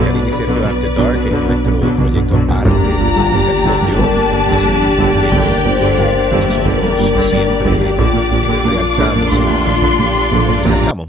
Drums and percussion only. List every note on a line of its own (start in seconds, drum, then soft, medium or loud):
1.31 taiko medium
1.82 taiko medium
1.98 taiko mid medium
2.15 taiko low-mid medium
2.31 taiko low-mid medium
2.49 taiko low medium
2.65 taiko medium
3.82 taiko low-mid soft
3.99 taiko medium
4.49 taiko medium
4.98 taiko medium
5.15 taiko low-mid soft
5.32 taiko medium
6.65 taiko medium
7.15 taiko medium
7.65 taiko medium
7.99 taiko medium
9.32 taiko medium
9.82 taiko medium
10.32 taiko medium
10.65 taiko loud